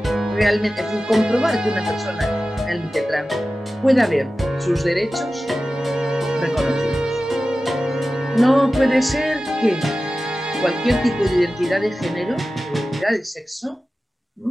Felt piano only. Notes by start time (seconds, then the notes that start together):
0.05 G#3 E4 B4
0.41 D#5
0.78 E4 G#4 E5
1.13 E4 G#4 B4 E5
1.51 F#5
1.85 E4 G#4 E5 G#5
2.22 G#3 B4 E5
2.58 D#5
2.94 E4 G#4 C#5 D#5
3.30 E4 G#4 B4 D#5
4.03 E4 G#4 D#5
4.39 C#3 F4 C#5
5.12 C4 C#4 F4 F5
5.49 G#3 C#4 F4 D#5
5.86 C#5
6.21 G#3 C#4 F4
6.58 G#2 F4 C#5
7.30 C4 C#4 F4 C5
7.67 C4 C#4 F4 C5 F5
8.38 C4 C#4 F4
8.74 D#3 G#4 D#5
9.46 G#3 C#4 D#4 G5
9.81 G#3 C#4 D#4 G#4 F5
10.54 G#3 C#4 D#4
10.91 A#2 G#4 D#5
11.63 G#3 C#4 D#4
11.99 G#3 C#4 D#4
12.73 G#3 C#4 D#4 G#4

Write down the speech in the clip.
realmente, es decir, comprobar que una persona realmente trans pueda ver sus derechos reconocidos. No puede ser que cualquier tipo de identidad de género o de identidad de sexo,